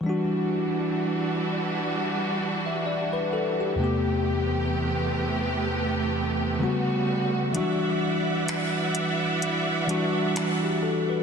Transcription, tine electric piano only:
X:1
M:4/4
L:1/16
Q:"Swing 16ths" 1/4=64
K:Em
V:1 name="Tine electric piano"
z8 z3 e d B A G- | G z12 z3 | z12 z G A B |]
V:2 name="Tine electric piano"
[E,G,DF]16 | [E,,C,A,B,G]12 [^C,G,A,B,F]4 | [E,F,G,DF]6- [E,F,G,DF] z3 [E,G,DF]6 |]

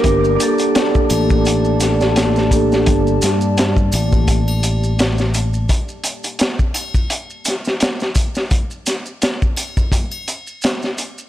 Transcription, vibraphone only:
X:1
M:4/4
L:1/8
Q:"Swing 16ths" 1/4=85
K:Gm
V:1 name="Vibraphone"
[B,DGB] [B,DGA]6 [B,DGA]- | [B,DGA] z6 z | z8 | z8 |]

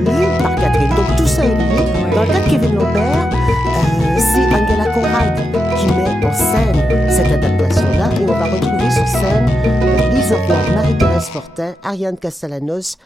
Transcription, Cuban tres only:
X:1
M:4/4
L:1/8
Q:1/4=175
K:E
V:1 name="Cuban tres"
E B2 G2 E G A- | A F d A2 D2 G | E B2 G2 E G A- | A F d A2 D2 G |
E B2 G2 E G A- | A F d A2 D2 G | E B2 G2 E G A- | A F d A2 D2 G |
[EBe] z6 z |]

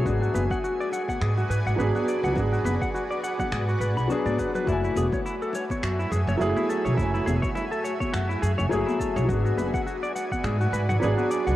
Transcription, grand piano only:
X:1
M:4/4
L:1/8
Q:"Swing 16ths" 1/4=104
K:F#m
V:1 name="Grand piano"
[F,B,DG]6 [F,B,DG]2 | [F,B,DG]6 [F,B,DG]2 | [F,A,Eg]6 [F,A,EG]2 | [F,A,Eg]6 [F,A,EG]2 |
[F,B,DG]6 [F,B,DG]2 |]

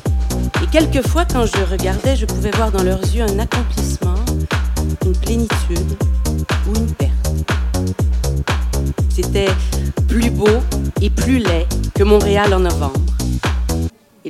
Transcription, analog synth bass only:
X:1
M:4/4
L:1/8
Q:1/4=121
K:Cb
V:1 name="Analog synth bass" clef=bass
z =B,,, z B,,, z ^F,,, z B,,, | z =B,,, z B,,, z B,,, z D,, | z E,, z E,, z D,, z E,, | z E,, z E,, z E,, z G,, |
z D,, z D,, z C,, z D,, | z D,, z D,, z F,, z A,,, | z =E,, z E,, z =B,,, z E,, |]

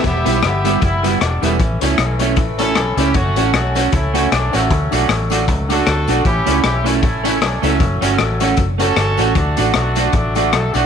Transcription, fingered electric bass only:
X:1
M:4/4
L:1/8
Q:"Swing" 1/4=154
K:Edor
V:1 name="Fingered electric bass" clef=bass
E,,, B,,, G,,,2 F,,,2 E,,, E,,, | A,,, C,, B,,,2 A,,,2 B,,, C,, | F,,, A,,, B,,,2 C,,2 B,,, A,,, | D,, B,,, A,,,2 C,,2 D,, B,,, |
A,,, C,, B,,,2 A,,,2 B,,, C,, | F,,, G,,, A,,,2 F,,,2 G,,, A,,, | D,, A,,, B,,,2 A,,,2 B,,, B,,, |]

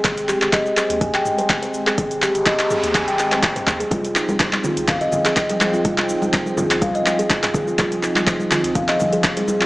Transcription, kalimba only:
X:1
M:4/4
L:1/16
Q:"Swing 16ths" 1/4=124
K:Fm
V:1 name="Kalimba"
A z G z e z A z a g z c z c z A | A z G z e z A z a g z c z c z A | F z E z c z F z f e z A z A z F | F z E z c z F z f e z A z A z F |
F z E z c z F z f e z A z A z F |]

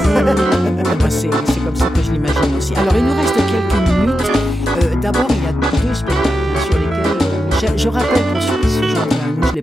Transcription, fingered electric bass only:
X:1
M:4/4
L:1/8
Q:"Swing" 1/4=126
K:Amix
V:1 name="Fingered electric bass" clef=bass
D,,2 F,,2 A,,2 B,,,2 | A,,, C,, C,,2 E,,2 F,,2 | E,,,2 ^G,,,2 B,,,2 C,,2 | A,,, C,, C,,2 E,,2 F,,2 |
D,,2 F,,2 A,,2 B,,2 |]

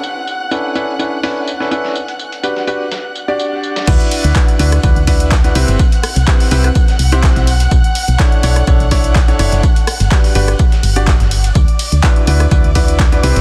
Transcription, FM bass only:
X:1
M:4/4
L:1/16
Q:"Swing 16ths" 1/4=125
K:Dmix
V:1 name="FM bass" clef=bass
z16 | z16 | D,, z2 D,, z2 D,,2 D,, D,,4- D,, C,, G,,, | z3 C,, z2 C,,2 z2 C,,3 B,,,3 |
B,,, z2 B,,, z2 B,,,2 B,,, B,,,4- B,,, F,,, F,,, | z3 G,,, z2 G,,,2 z2 G,,,3 G,,,3 | D,, z2 D,, z2 D,,2 D,, D,,4- D,, C,, G,,, |]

